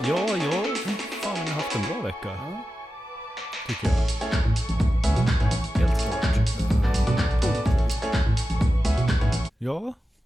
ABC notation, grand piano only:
X:1
M:4/4
L:1/16
Q:"Swing 16ths" 1/4=126
K:A
V:1 name="Grand piano"
[A,CEGc] z2 [A,CEGc] z6 [B,CEGe] z2 [B,CEGc] z2 | z16 | [A,CEGc] z2 [A,CEGc] z6 [B,CEGe] z2 [B,CEGc] z2 | [A,CEGc]3 [A,CEGc]2 z4 [B,DFAd]2 [B,DFAd] [B,DFAd] z [B,DFAd] z |
[A,CEGc] z2 [A,CEGc] z6 [B,CEGe] z2 [B,CEGc] z2 |]